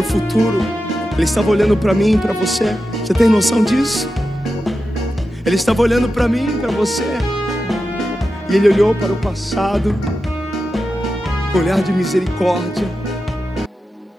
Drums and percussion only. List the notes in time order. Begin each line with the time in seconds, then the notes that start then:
0.09 kick, closed hi-hat
0.39 closed hi-hat, tambourine
0.59 snare, closed hi-hat
0.89 closed hi-hat, tambourine
1.12 kick, closed hi-hat
1.40 closed hi-hat, tambourine
1.62 snare, closed hi-hat
1.91 open hi-hat, tambourine
2.13 kick, closed hi-hat
2.42 closed hi-hat, tambourine
2.64 snare, closed hi-hat
2.93 closed hi-hat, tambourine
3.15 kick, closed hi-hat
3.44 closed hi-hat, tambourine
3.66 snare, closed hi-hat
3.95 closed hi-hat, tambourine
4.16 kick, closed hi-hat
4.45 closed hi-hat, tambourine
4.66 snare, closed hi-hat
4.96 closed hi-hat, tambourine
5.17 kick, closed hi-hat
5.45 closed hi-hat, tambourine
5.68 snare, closed hi-hat
5.97 closed hi-hat, tambourine
6.18 kick, closed hi-hat
6.48 closed hi-hat, tambourine
6.68 snare, closed hi-hat
6.98 closed hi-hat, tambourine
7.20 kick, closed hi-hat
7.48 closed hi-hat, tambourine
7.69 snare, closed hi-hat
7.99 closed hi-hat, tambourine
8.21 kick, closed hi-hat
8.50 closed hi-hat, tambourine
8.71 snare, closed hi-hat
9.01 closed hi-hat, tambourine
9.23 kick, closed hi-hat
9.51 closed hi-hat, tambourine
9.73 snare
9.90 mid tom
10.02 tambourine
10.07 floor tom
10.24 kick, closed hi-hat
10.53 closed hi-hat, tambourine
10.74 snare, closed hi-hat
11.04 closed hi-hat, tambourine
11.25 kick, closed hi-hat
11.54 closed hi-hat, tambourine
11.76 snare, closed hi-hat
12.05 open hi-hat, tambourine
12.26 kick, closed hi-hat
12.56 closed hi-hat, tambourine
12.76 snare, closed hi-hat
13.06 closed hi-hat, tambourine
13.28 kick, closed hi-hat
13.56 snare, closed hi-hat, tambourine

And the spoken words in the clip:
o futuro, Ele estava olhando para mim para você. Você tem noção disso? Ele estava olhando para mim para você, e Ele olhou para o passado, com olhar de misericórdia.